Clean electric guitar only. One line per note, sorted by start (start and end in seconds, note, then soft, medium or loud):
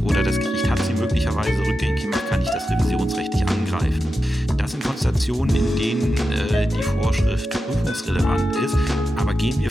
0.12 0.44 C#5 medium
0.46 1.42 C#5 medium
1.46 2.13 A4 medium
2.13 2.44 C#5 medium
2.47 4.78 F#5 medium
6.53 6.59 D#5 medium
6.73 7.82 C#5 medium
7.87 8.21 B4 medium
8.22 8.52 A4 medium
8.56 9.69 G#4 medium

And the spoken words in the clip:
oder das Gericht hat sie möglicherweise rückgängig gemacht, kann ich das revisionsrechtlich angreifen? Das sind Konstellationen, in denen äh, die Vorschrift prüfungsrelevant ist. Aber gehen wir